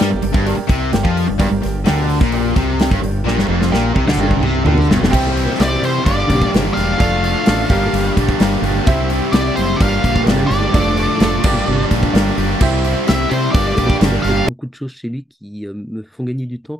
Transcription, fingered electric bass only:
0.01 G2
0.14 G1
0.23 G1
0.35 G1
0.69 C2
0.93 G1
1.05 F2
1.30 G1
1.40 G1
1.51 G1
1.65 G1
1.88 D2
2.21 A#1
2.57 C2
2.91 G1
3.03 G1
3.25 A#1
3.38 G1
3.48 F1
3.73 A#1
3.96 C2
4.06 D2
4.16 G1
4.41 C2
4.65 D2
4.89 G1
5.01 F1
5.13 C2
5.60 C2
5.82 C3
6.06 G1
6.30 A#1
6.54 G1
6.77 E1
7.01 F1
7.48 A1
7.70 G1
7.93 G1
8.17 A#1
8.40 G1
8.62 G1
8.87 C2
9.33 C2
9.57 F#1
9.81 G1
10.04 A#1
10.26 G1
10.50 G1
10.74 F1
11.20 F1
11.44 G1
11.68 G1
11.91 A#1
12.13 G1
12.37 G1
12.61 C2
13.09 C2
13.31 C3
13.54 G1
13.78 A#1
14.01 G1
14.24 G1

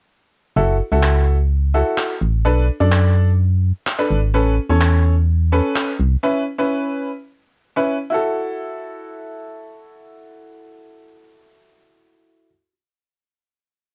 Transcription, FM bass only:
0.56 F#1
0.92 C#2
2.21 A1
2.45 B1
2.81 F#2
4.10 G#1
4.34 A1
4.69 E2
5.99 C2

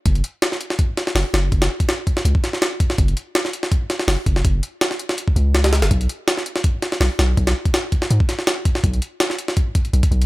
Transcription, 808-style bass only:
0.06 F#1
1.15 F#1
1.34 F#1
1.52 F#1
2.25 C#2
2.98 F#1
4.08 F#1
4.26 F#1
4.45 F#1
5.36 C#2
5.82 F#1
5.91 B1
7.01 B1
7.19 B1
7.37 B1
8.11 G#2
8.84 B1
9.93 B1
10.11 B1

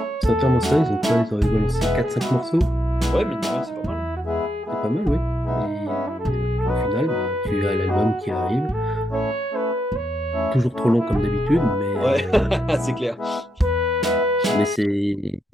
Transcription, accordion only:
0.62 A3 C#4 E4
1.02 A3 C#4 E4
1.80 G#3 B3 E4
2.21 G#3 B3 E4
3.01 G#3 B3 E4
3.42 G#3 B3 E4
4.25 G#3 B3 E4
4.66 G#3 B3 E4
5.45 G#3 B3 E4
5.86 G#3 B3 E4
6.65 F#3 B3 D#4
7.06 F#3 B3 D#4
7.87 F#3 B3 D#4
8.28 F#3 B3 D#4
9.10 A3 C#4 E4
9.52 A3 C#4 E4
10.33 A3 C#4 E4
10.74 A3 C#4 E4
11.54 G#3 B3 E4
11.94 G#3 B3 E4
12.76 G#3 B3 E4
13.18 G#3 B3 E4
14.02 G#3 B3 E4
14.44 G#3 B3 E4

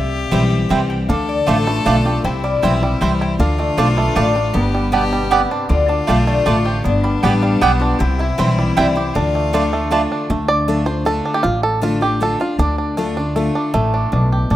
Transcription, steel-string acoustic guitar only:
Already playing: C3
0.31 E3 G3 C4 E4
0.69 E3 G3 C4 E4
1.10 D3
1.48 D3 A3 D4 F4
1.67 D4 F4
1.86 D3 A3 D4 F4
2.05 D4 F4
2.25 C3
2.63 E3 G3 C4 E4
2.82 C4 E4
3.01 E3 G3 C4 E4
3.40 D3
3.78 D3 A3 D4 F4
4.15 D3 A3 D4 F4
4.35 D4 F4
4.54 G2
4.92 B2
5.31 C3
5.69 D3
6.08 D3 A3 D4 F4
6.46 D3 A3 D4 F4
6.85 G2
7.23 G3 B3 D4 G4
7.61 G3 B3 D4 G4
8.00 C3
8.38 E3 G3 C4 E4
8.77 E3 G3 C4 E4
8.96 C4 E4
9.15 D3
9.53 D3 A3 D4 F4
9.91 D3 A3 D4 F4
10.30 D3
10.68 D3 A3 D4 F4
10.87 D4 F4
11.05 D3 A3 D4 F4
11.44 A2
11.81 D3 A3 D4 F4
12.01 D4 F4
12.20 D3 A3 D4 F4
12.40 D4 F4
12.59 D3
12.97 D3 A3 D4 F4
13.17 D4 F4
13.36 D3 A3 D4 F4
13.74 A2
14.12 B2
14.50 A2

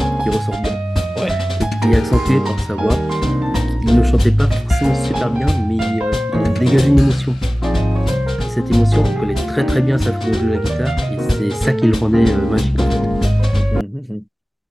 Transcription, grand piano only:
Already playing: A#3 C4 C#4 G#4
0.00 G#5
0.19 G#5
0.51 F5
0.64 D#5
0.96 D#5
1.28 E5
1.62 G#5
1.82 A#3 D#4 G4 G#4 A#5
2.13 C6
2.26 G3 A#3 D#4 G#4
2.46 A#5
2.77 G3 A#3 D#4 A#4 G#5
3.09 C6
3.23 A#3 C4 D4 D#4
3.42 A5
3.54 A#5
3.87 D#3 A3 B3 F4
4.50 D#5
4.70 F5
4.84 A#3 C4 C#4 G#4
5.14 G#5
5.36 G5
5.79 F5
6.01 C5
6.32 E3 A#3 D#4 G#4 C#5
6.60 D#5
6.66 E3 A#3 D#4 F#4 C#5
6.75 C5
6.86 C#5
7.62 F3 C4 D#4 G#4 D5
7.76 D#5
7.95 C#5
8.08 C5
8.26 A#4
8.40 G#4
8.59 C4
8.72 F4
8.92 F3 A#3 D4 G#4
9.04 G4
9.16 G#4
9.28 G4
9.35 E4 F4
9.56 D#3 A#3 D4 D#4 G4
9.70 D4
9.90 D#4
10.05 F4
10.24 F#4
10.37 G4
10.55 A#4
10.69 D5
10.87 F5
11.02 D#5
11.17 D#3 A#3 C4 F#4
11.32 A#4
11.51 G#4
11.63 A4
11.82 D#4
12.12 C#3 G#3 A#3 G4
12.77 C#3 G#3 A#3 F4
13.24 D#5
13.39 C5
13.44 C#5
13.57 C#5
13.74 C#3 G3 A#3 F4 A#4

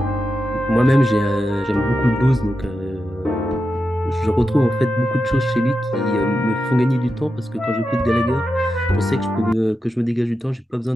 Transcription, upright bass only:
Already playing: G1
0.85 G#1
1.74 C2
2.03 A#1
2.34 G1
2.62 D#2
3.51 F2
4.41 A2
5.31 A#2
6.20 C3
7.09 A2
7.99 F2
8.89 G2

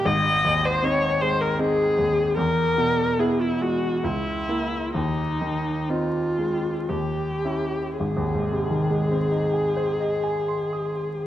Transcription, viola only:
0.06 D#5
0.65 C5
0.84 C#5
1.21 C5
1.41 A#4
1.59 G#4
2.37 A#4
3.20 G#4
3.41 E4
3.62 F#4
4.04 E4
4.94 D#4
5.89 F4
6.89 G4
7.98 G#4

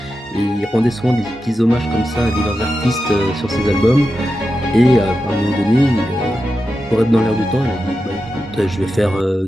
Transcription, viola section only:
0.35 C#4 F4
1.25 C#4 F4
1.69 A#3 D#4
1.92 A#3 D#4
2.14 A#3 D#4
2.36 A#3 D#4
2.59 A#3 D#4
2.82 A#3 D#4
3.04 A#3 D#4
3.28 A#3 D#4
3.50 G#3 C#4
3.72 G#3 C#4
3.95 G#3 C#4
4.17 G#3 C#4
4.39 G#3 C#4
4.62 G#3 C#4
4.84 G#3 C#4
5.07 G#3 C#4
5.29 A#3 C#4
5.52 A#3 C#4
5.74 A#3 C#4
5.97 A#3 C#4
6.20 B3 D#4
6.43 B3 D#4
6.66 G#3 C#4
6.90 G#3 C#4
7.13 F#3 C#4
7.38 F#3 C#4
7.62 F#3 C#4
7.85 F#3 C#4
8.09 F#3 C#4
8.33 F#3 C#4
8.57 F#3 C#4
8.81 F#3 C#4
9.05 F#4

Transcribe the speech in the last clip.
Et il rendait souvent des petits hommages comme ça à divers artistes sur ses albums. Et à un moment donné, pour être dans l'air du temps, il a dit, bah écoute, je vais faire euh,